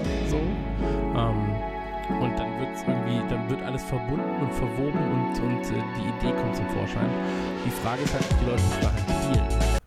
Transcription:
0.02 F#3 A3 C#4 E4 F#4 G#4 E5 G#5, crash, impact
0.80 F#3 A3 C#4 E4 G#4
2.09 F#3 A3 C#4 E4 A4
2.87 F#3 A3 C#4 E4 A4
4.16 F#3 B3 C#4 E4 A4 B4 C#5 A5, riser
4.94 F#3 B3 C#4 E4 A4
6.23 F#3 B3 C#4 E4 B4
7.01 F#3 B3 C#4 E4 B4
8.05 F#4 A4 E5 G#5, snare
8.20 snare
8.30 F#1 F#3 A3 C#4 E4 F#5 G#5 E6, kick, closed hi-hat
8.57 F#2, cross-stick, open hi-hat
8.71 F#2 F#4 G#4 A4 E5, closed hi-hat
8.82 F#2, kick, snare, closed hi-hat
8.97 muted clean electric guitar stroke, cross-stick, closed hi-hat
9.07 D#2 F#3 A3 C#4 E4 G#5, muted clean electric guitar stroke, open hi-hat
9.22 closed hi-hat
9.34 A1, kick, closed hi-hat
9.49 A1, closed hi-hat
9.60 F#4 G#4 A4 E5, snare, open hi-hat
9.75 F#1 C#5, cross-stick, closed hi-hat

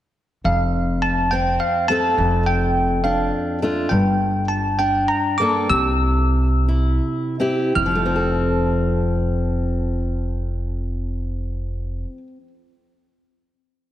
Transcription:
0.44 F1 F2 F5
1.02 A5
1.31 C4 G5
1.60 F5
1.88 A3 C4 A4 A5
2.17 F1 F2
2.46 G5
3.04 D4 F5
3.62 A3 D4 F4
3.89 G1 G2 G5
4.48 A5
4.79 D4 G5
5.08 A#5
5.38 A#3 D4 A4 D6
5.70 C2 C3 E6
6.68 E4
7.40 C4 E4 G4
7.75 F1 F2 F6
7.86 F3
7.95 A3
8.05 C4
8.16 A4

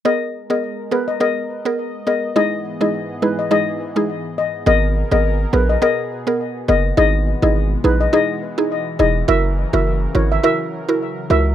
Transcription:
0.05 G#3 B3 G#4 A#4 D#5
0.50 B3 G#4 A#4 D#5
0.91 B3 G#4 A#4 B4
1.08 D#5
1.20 B3 G#4 A#4 D#5
1.65 B3 G#4 A#4
2.07 B3 G#4 A#4 D#5
2.36 G#2 E3 G#3 D#4 E4 G#4 D#5
2.81 G#3 D#4 E4 G#4 D#5
3.22 G#3 D#4 E4 G#4 B4
3.39 D#5
3.51 G#3 D#4 E4 G#4 D#5
3.96 G#3 D#4 E4 G#4
4.38 D#5
4.66 G#1 B2 B3 G#4 A#4 D#5
5.11 G#1 B3 G#4 A#4 D#5
5.53 A#1 B3 G#4 A#4 B4
5.69 D#5
5.82 B3 G#4 A#4 D#5
6.27 B3 G#4 A#4
6.68 F#1 B3 G#4 A#4 D#5
6.97 G#1 E3 G#3 D#4 E4 G#4 D#5
7.42 G#1 D#4 E4 G#4 D#5
7.84 A#1 D#4 E4 G#4 B4
8.01 D#5
8.13 D#4 E4 G#4 D#5
8.58 D#4 E4 G#4
8.99 E1 D#4 E4 G#4 D#5
9.28 F#1 C#3 F#3 E4 F#4 A#4 E5
9.73 F#1 E4 F#4 A#4 E5
10.15 G#1 E4 F#4 A#4 C#5
10.32 E5
10.43 E4 F#4 A#4 E5
10.89 E4 F#4 A#4
11.30 C#2 E4 F#4 A#4 E5

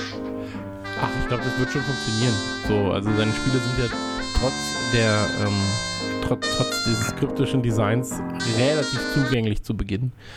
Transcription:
Already playing: D#4
0.11 G#3 A#3 C4 D#4
0.54 G2
0.85 G4
0.96 G3 A3 C4 F4
1.27 A4
1.38 G3 A3 C4 F4 G4
1.67 G4
1.79 D2
2.21 G3 A3 C4 F4
2.63 G3 A3 C4 F4
3.06 D2 D3 F4
3.48 G3 A3 C4 F4
3.92 G3 A3 C4 F4 A4
4.19 C5
4.34 D2
4.74 G3 A3 C4 F4
5.16 G3 A3 C4 F4
5.45 C5
5.59 A#1
6.00 G#3 A#3 C4 D#4
6.43 G#3 A#3 C4 D#4 D#5
6.72 F5
6.85 F1
7.27 G#3 A#3 C4 D#4
7.69 G#3 A#3 C4 D#4
8.11 F1 F2
8.40 G4
8.53 G#3 A#3 C4 D#4
8.82 A#4
8.95 G#3 A#3 C4 D4 D#4
9.23 D#4

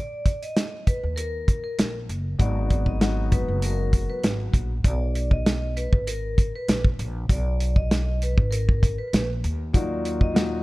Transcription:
Already playing: D5
0.26 kick, closed hi-hat
0.42 D#5, closed hi-hat
0.57 snare, closed hi-hat
0.87 B4, kick, closed hi-hat
1.03 D#2
1.16 A#4, closed hi-hat
1.48 kick, closed hi-hat
1.64 A#4
1.78 A#1, snare, closed hi-hat
2.09 F#1, closed hi-hat
2.39 G#1 F#3 G#3 B3 D#4 F#4 D5, kick, closed hi-hat
2.70 kick, closed hi-hat
2.86 D#5, kick
3.00 F#3 G#3 B3 D#4 F#4, snare, closed hi-hat
3.32 B4, kick, closed hi-hat
3.48 F#1
3.62 A#4, closed hi-hat
3.93 kick, closed hi-hat
4.10 B4
4.23 G#1, snare, closed hi-hat
4.54 A#1, kick, closed hi-hat
4.84 B1 D5, kick, closed hi-hat
5.15 closed hi-hat
5.31 D#5, kick
5.46 snare, closed hi-hat
5.77 B4, closed hi-hat
5.93 G#1, kick
6.07 A#4, closed hi-hat
6.38 kick, closed hi-hat
6.56 B4
6.68 A#1, snare, closed hi-hat
6.84 kick
6.99 A#1, closed hi-hat
7.29 B1 D5, kick, closed hi-hat
7.60 closed hi-hat
7.76 D#5, kick
7.91 snare, closed hi-hat
8.22 B4, closed hi-hat
8.38 G#1, kick
8.51 A#4, closed hi-hat
8.69 kick
8.83 kick, closed hi-hat
8.99 B4
9.13 A#1, snare, closed hi-hat
9.44 D#2, closed hi-hat
9.73 F#3 A#3 D#4 F4 F#4 D5, kick, closed hi-hat
10.05 closed hi-hat
10.21 D#5, kick
10.34 A#2 F#3 D#4 F4 F#4, snare, closed hi-hat

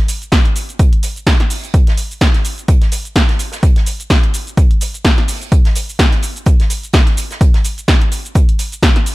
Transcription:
0.08 closed hi-hat, open hi-hat, shaker
0.22 closed hi-hat, shaker
0.32 kick, snare, closed hi-hat, shaker
0.45 closed hi-hat
0.56 closed hi-hat, open hi-hat, shaker
0.69 closed hi-hat, shaker
0.79 kick, closed hi-hat, shaker
0.93 closed hi-hat
1.03 closed hi-hat, open hi-hat, shaker
1.16 closed hi-hat, shaker
1.26 kick, snare, closed hi-hat, shaker
1.40 snare, closed hi-hat
1.50 open hi-hat, shaker
1.64 closed hi-hat, shaker
1.74 kick, closed hi-hat, shaker
1.87 snare, closed hi-hat
1.97 closed hi-hat, open hi-hat, shaker
2.11 shaker
2.21 kick, snare, closed hi-hat, shaker
2.34 snare, closed hi-hat
2.45 closed hi-hat, open hi-hat, shaker
2.58 closed hi-hat, shaker
2.68 kick, closed hi-hat, shaker
2.82 snare, closed hi-hat
2.92 closed hi-hat, open hi-hat, shaker
3.05 closed hi-hat, shaker
3.16 kick, snare, closed hi-hat, shaker
3.29 snare, closed hi-hat
3.39 closed hi-hat, open hi-hat, shaker
3.52 snare, closed hi-hat, shaker
3.63 kick, closed hi-hat, shaker
3.76 snare, closed hi-hat
3.86 closed hi-hat, open hi-hat, shaker
4.00 closed hi-hat, shaker
4.10 kick, snare, closed hi-hat, shaker
4.24 closed hi-hat
4.34 closed hi-hat, open hi-hat, shaker
4.47 closed hi-hat, shaker
4.57 kick, closed hi-hat, shaker
4.71 closed hi-hat
4.81 closed hi-hat, open hi-hat, shaker
4.94 closed hi-hat, shaker
5.04 kick, snare, closed hi-hat, shaker
5.18 snare, closed hi-hat
5.28 open hi-hat, shaker
5.42 closed hi-hat, shaker
5.52 kick, closed hi-hat, shaker
5.65 snare, closed hi-hat
5.76 closed hi-hat, open hi-hat, shaker
5.89 shaker
5.99 kick, snare, closed hi-hat, shaker
6.12 snare, closed hi-hat
6.22 closed hi-hat, open hi-hat, shaker
6.36 closed hi-hat, shaker
6.46 kick, closed hi-hat, shaker
6.60 snare, closed hi-hat
6.70 closed hi-hat, open hi-hat, shaker
6.83 closed hi-hat, shaker
6.93 kick, snare, closed hi-hat, shaker
7.06 snare, closed hi-hat
7.17 closed hi-hat, open hi-hat, shaker
7.31 snare, closed hi-hat, shaker
7.41 kick, closed hi-hat, shaker
7.54 snare, closed hi-hat
7.64 closed hi-hat, open hi-hat, shaker
7.78 closed hi-hat, shaker
7.88 kick, snare, closed hi-hat, shaker
8.02 closed hi-hat
8.11 closed hi-hat, open hi-hat, shaker
8.25 closed hi-hat, shaker
8.35 kick, closed hi-hat, shaker
8.49 closed hi-hat
8.59 closed hi-hat, open hi-hat, shaker
8.72 closed hi-hat, shaker
8.83 kick, snare, closed hi-hat, shaker
8.96 snare, closed hi-hat
9.06 open hi-hat, shaker

